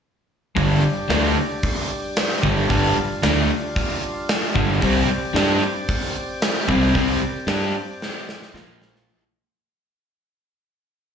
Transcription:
0.55 0.81 G1 medium
0.55 0.82 G2 medium
0.55 0.83 D3 medium
0.55 0.83 G3 medium
0.55 4.79 G3 medium
0.55 4.79 D4 medium
0.55 2.68 G4 medium
0.55 kick loud
0.55 open hi-hat medium
0.82 muted fingered electric bass stroke soft
0.82 muted overdriven electric guitar stroke medium
1.08 1.35 D2 medium
1.08 1.35 D3 medium
1.08 1.36 A3 loud
1.08 1.36 D4 medium
1.08 snare loud
1.08 open hi-hat medium
1.63 kick loud
1.63 open hi-hat medium
2.16 snare loud
2.16 open hi-hat medium
2.43 2.68 G1 medium
2.43 2.67 G2 medium
2.43 2.69 D3 medium
2.43 2.69 G3 medium
2.43 kick medium
2.69 2.95 G1 loud
2.69 2.95 G2 medium
2.69 2.96 D3 medium
2.69 2.96 G3 loud
2.69 4.81 F4 medium
2.69 kick loud
2.69 open hi-hat medium
2.96 muted overdriven electric guitar stroke medium
2.96 muted fingered electric bass stroke soft
3.23 3.48 D2 medium
3.23 3.49 D3 medium
3.23 3.49 A3 medium
3.23 3.50 D4 loud
3.23 snare loud
3.23 open hi-hat medium
3.76 kick loud
3.76 open hi-hat medium
4.29 snare loud
4.29 open hi-hat medium
4.54 4.81 G1 loud
4.54 4.81 G2 medium
4.54 4.81 D3 loud
4.54 4.81 G3 loud
4.54 kick loud
4.82 5.07 C2 medium
4.82 5.08 C3 medium
4.82 5.08 G3 loud
4.82 8.51 C4 medium
4.82 5.09 C4 loud
4.82 8.51 G4 medium
4.82 8.51 D5 medium
4.82 kick loud
4.82 open hi-hat medium
5.09 muted overdriven electric guitar stroke medium
5.34 5.60 G2 loud
5.34 5.60 G3 medium
5.34 5.61 D4 loud
5.34 5.61 G4 loud
5.34 snare loud
5.34 open hi-hat medium
5.89 kick loud
5.89 open hi-hat medium
6.42 snare loud
6.42 open hi-hat medium
6.68 6.93 C2 medium
6.68 6.93 C3 medium
6.68 6.94 G3 medium
6.68 6.95 C4 loud
6.68 kick loud
6.94 7.20 C2 loud
6.94 7.20 C3 medium
6.94 7.21 G3 medium
6.94 7.21 C4 medium
6.94 kick loud
6.94 open hi-hat medium
7.22 muted overdriven electric guitar stroke medium
7.47 7.72 G2 medium
7.47 7.74 G3 medium
7.47 7.74 D4 loud
7.47 7.75 G4 medium
7.47 snare loud
7.47 open hi-hat medium
8.02 snare medium
8.29 snare medium
8.42 snare medium
8.53 9.04 A#1 medium
8.53 9.07 A#2 medium
8.53 9.07 F3 loud
8.53 9.07 A#3 medium
8.53 9.08 A#3 medium
8.53 9.07 F4 medium
8.53 9.07 C5 medium
8.53 snare medium
8.82 snare medium
8.96 snare medium

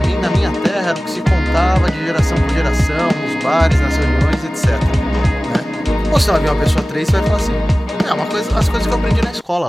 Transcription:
0.00 1.17 B2 loud
0.00 1.17 F#3 loud
0.00 1.18 G#3 medium
0.00 1.18 A#3 loud
0.00 1.18 D#4 loud
0.00 kick medium
0.04 closed hi-hat medium
0.23 snare soft
0.23 closed hi-hat soft
0.34 kick medium
0.34 closed hi-hat medium
0.54 closed hi-hat soft
0.65 snare loud
0.65 closed hi-hat medium
0.84 closed hi-hat soft
0.96 closed hi-hat medium
1.15 closed hi-hat soft
1.26 1.77 C#2 loud
1.26 2.12 C#3 medium
1.26 2.12 F3 medium
1.26 2.13 G#3 medium
1.26 2.13 B3 medium
1.26 2.13 D#4 loud
1.26 1.73 F4 loud
1.26 kick loud
1.26 closed hi-hat medium
1.46 closed hi-hat soft
1.57 closed hi-hat medium
1.73 1.85 G#4 medium
1.73 kick medium
1.73 closed hi-hat medium
1.87 2.15 B4 medium
1.87 snare loud
1.87 snare medium
1.87 closed hi-hat medium
2.17 2.90 C#3 loud
2.17 2.90 F3 medium
2.17 2.90 G#3 medium
2.17 2.91 B3 medium
2.17 2.91 D#4 loud
2.17 3.68 G#4 loud
2.17 kick loud
2.17 closed hi-hat medium
2.36 2.87 B1 medium
2.36 kick medium
2.36 closed hi-hat medium
2.49 closed hi-hat medium
2.79 kick medium
2.79 closed hi-hat medium
2.96 3.65 C#3 loud
2.96 3.66 F3 medium
2.96 3.66 G#3 medium
2.96 3.66 B3 medium
2.96 3.66 D#4 loud
2.96 closed hi-hat soft
3.10 snare loud
3.10 closed hi-hat medium
3.29 closed hi-hat soft
3.41 closed hi-hat medium
3.60 3.69 D2 medium
3.60 closed hi-hat soft
3.69 4.22 C#2 loud
3.69 4.57 C#3 loud
3.69 4.57 F3 loud
3.69 4.57 G#3 medium
3.69 4.57 B3 medium
3.69 4.58 D#4 loud
3.69 4.46 F4 loud
3.69 kick loud
3.69 closed hi-hat medium
3.91 closed hi-hat soft
4.02 closed hi-hat medium
4.21 kick medium
4.21 closed hi-hat medium
4.33 snare loud
4.33 snare medium
4.33 closed hi-hat medium
4.62 5.85 C#3 loud
4.62 5.85 F3 medium
4.62 5.85 G#3 loud
4.62 5.86 B3 loud
4.62 5.86 D#4 loud
4.62 kick loud
4.62 closed hi-hat medium
4.81 5.32 B1 medium
4.81 kick medium
4.81 closed hi-hat medium
4.94 kick medium
4.94 closed hi-hat medium
5.13 snare soft
5.23 5.40 G#4 medium
5.23 kick medium
5.23 closed hi-hat medium
5.44 closed hi-hat soft
5.55 snare loud
5.55 closed hi-hat medium
5.74 closed hi-hat soft
5.85 6.61 G#1 loud
5.85 6.14 B2 loud
5.85 6.14 F#3 medium
5.85 6.15 G#3 medium
5.85 6.15 A#3 medium
5.85 6.15 D#4 loud
5.85 closed hi-hat medium
6.05 closed hi-hat medium
6.16 7.02 B2 loud
6.16 7.03 F#3 medium
6.16 7.03 G#3 medium
6.16 7.03 A#3 loud
6.16 7.03 D#4 loud
6.16 kick loud
6.16 closed hi-hat medium
6.36 closed hi-hat soft
6.47 closed hi-hat medium
6.66 kick loud
6.66 closed hi-hat medium
6.78 snare loud
6.78 snare medium
6.78 closed hi-hat medium
7.08 7.81 B2 loud
7.08 7.81 F#3 medium
7.08 7.81 G#3 medium
7.08 7.81 A#3 loud
7.08 7.82 D#4 loud
7.08 kick loud
7.08 closed hi-hat medium
7.26 7.77 G#1 loud
7.26 kick medium
7.26 closed hi-hat medium
7.39 closed hi-hat medium
7.69 kick medium
7.69 closed hi-hat medium
7.87 8.56 B2 loud
7.87 8.56 F#3 medium
7.87 8.56 G#3 medium
7.87 8.56 A#3 medium
7.87 8.57 D#4 loud
7.87 closed hi-hat medium
8.00 snare loud
8.00 closed hi-hat medium
8.19 closed hi-hat soft
8.31 closed hi-hat medium
8.50 8.59 A1 loud
8.50 closed hi-hat soft
8.61 9.41 B2 loud
8.61 9.41 F#3 loud
8.61 9.41 G#3 medium
8.61 9.41 A#3 loud
8.61 9.41 D#4 loud
8.61 kick loud
8.61 closed hi-hat medium
8.80 closed hi-hat soft
8.92 closed hi-hat medium
9.11 kick medium
9.11 closed hi-hat medium
9.23 snare loud
9.23 snare medium
9.23 closed hi-hat medium

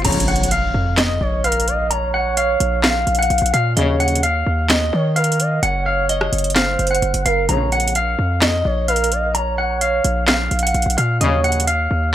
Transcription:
0.05 0.72 A#1 loud
0.05 0.49 A#1 loud
0.05 0.49 F2 loud
0.05 0.49 C#3 loud
0.05 0.48 C#5 loud
0.05 0.24 A#5 medium
0.05 closed hi-hat medium
0.05 crash loud
0.05 impact medium
0.12 closed hi-hat medium
0.20 closed hi-hat medium
0.28 0.47 F#5 medium
0.28 closed hi-hat soft
0.36 closed hi-hat medium
0.43 closed hi-hat medium
0.51 0.95 F5 medium
0.51 closed hi-hat medium
0.74 1.19 F2 loud
0.97 1.20 D#5 loud
0.97 1.41 D#5 medium
0.97 snare loud
0.97 clap medium
0.97 closed hi-hat medium
1.21 2.56 A#1 loud
1.21 1.43 C#5 medium
1.44 1.66 A#4 loud
1.44 1.88 F5 medium
1.44 closed hi-hat medium
1.52 closed hi-hat medium
1.60 closed hi-hat medium
1.68 1.90 D#5 medium
1.68 closed hi-hat medium
1.91 2.80 C#5 loud
1.91 2.10 A#5 medium
1.91 closed hi-hat medium
2.14 2.33 F#5 medium
2.37 2.81 F5 medium
2.37 closed hi-hat medium
2.60 3.05 A#1 loud
2.60 closed hi-hat medium
2.83 3.16 F5 medium
2.83 3.73 F5 loud
2.83 snare loud
2.83 clap medium
2.83 closed hi-hat medium
3.07 3.29 A#1 loud
3.07 closed hi-hat medium
3.15 closed hi-hat medium
3.19 3.51 F#5 medium
3.19 closed hi-hat medium
3.30 3.41 A#1 loud
3.30 closed hi-hat soft
3.38 3.53 A#1 loud
3.38 closed hi-hat medium
3.46 closed hi-hat medium
3.53 3.76 A#2 loud
3.53 3.72 F5 medium
3.53 closed hi-hat medium
3.77 4.21 A#1 loud
3.77 4.44 D#2 loud
3.77 4.21 F#2 loud
3.77 4.21 C#3 loud
3.77 4.20 C#5 loud
3.77 3.96 D#5 medium
3.77 closed hi-hat medium
4.00 4.19 F#5 medium
4.00 closed hi-hat soft
4.08 closed hi-hat medium
4.15 closed hi-hat medium
4.23 4.67 F5 medium
4.23 closed hi-hat medium
4.46 4.91 D#2 loud
4.69 5.13 D#5 medium
4.69 4.92 D#5 medium
4.69 snare loud
4.69 clap medium
4.69 closed hi-hat medium
4.93 5.60 D#3 loud
4.93 5.15 C#5 medium
5.16 5.38 A#4 medium
5.16 5.60 F5 medium
5.16 closed hi-hat medium
5.24 closed hi-hat medium
5.32 closed hi-hat medium
5.40 5.62 D#5 medium
5.40 closed hi-hat medium
5.63 6.30 F#1 loud
5.63 6.52 C#5 loud
5.63 5.82 F#5 medium
5.63 closed hi-hat medium
5.86 6.05 F5 medium
6.09 6.53 D#5 medium
6.09 closed hi-hat medium
6.21 cross-stick loud
6.32 6.77 F#1 loud
6.32 closed hi-hat medium
6.38 closed hi-hat medium
6.44 closed hi-hat medium
6.50 closed hi-hat medium
6.55 7.22 C5 medium
6.55 6.89 F5 loud
6.55 snare loud
6.55 clap medium
6.55 closed hi-hat medium
6.79 7.01 F#1 loud
6.79 closed hi-hat medium
6.87 7.23 F#5 medium
6.87 closed hi-hat medium
6.95 closed hi-hat medium
7.02 7.13 F#1 loud
7.02 closed hi-hat soft
7.14 7.25 F#1 loud
7.14 closed hi-hat medium
7.26 7.48 F#1 loud
7.26 7.48 A#4 medium
7.26 7.45 F5 medium
7.26 closed hi-hat medium
7.49 7.93 A#1 loud
7.49 8.16 A#1 loud
7.49 7.93 F2 loud
7.49 7.93 C#3 loud
7.49 7.93 C#5 loud
7.49 7.68 A#5 medium
7.49 closed hi-hat medium
7.72 7.91 F#5 medium
7.72 closed hi-hat soft
7.80 closed hi-hat medium
7.88 closed hi-hat medium
7.95 8.39 F5 medium
7.95 closed hi-hat medium
8.19 8.63 F2 loud
8.41 8.64 D#5 loud
8.41 8.86 D#5 loud
8.41 snare loud
8.41 clap medium
8.41 closed hi-hat medium
8.65 10.01 A#1 loud
8.65 8.87 C#5 medium
8.88 9.10 A#4 loud
8.88 9.32 F5 medium
8.88 closed hi-hat medium
8.96 closed hi-hat medium
9.04 closed hi-hat medium
9.12 9.34 D#5 medium
9.12 closed hi-hat medium
9.35 10.24 C#5 loud
9.35 9.54 A#5 medium
9.35 closed hi-hat medium
9.58 9.77 F#5 medium
9.81 10.25 F5 medium
9.81 closed hi-hat medium
10.04 10.49 A#1 loud
10.04 closed hi-hat medium
10.27 10.61 F5 loud
10.27 11.17 F5 medium
10.27 snare loud
10.27 clap medium
10.27 closed hi-hat medium
10.51 10.73 A#1 loud
10.51 closed hi-hat soft
10.59 10.96 F#5 medium
10.59 closed hi-hat medium
10.67 closed hi-hat medium
10.74 10.86 A#1 loud
10.74 closed hi-hat soft
10.82 10.97 A#1 loud
10.82 closed hi-hat medium
10.90 closed hi-hat medium
10.98 11.20 A#2 loud
10.98 11.17 F5 medium
10.98 closed hi-hat medium
11.21 11.65 A#1 loud
11.21 11.88 D#2 loud
11.21 11.65 F#2 loud
11.21 11.65 C#3 loud
11.21 11.65 C#5 loud
11.21 11.40 D#5 medium
11.21 closed hi-hat medium
11.44 11.63 F#5 medium
11.44 closed hi-hat soft
11.52 closed hi-hat medium
11.60 closed hi-hat medium
11.67 12.11 F5 medium
11.67 closed hi-hat medium
11.91 12.14 D#2 loud

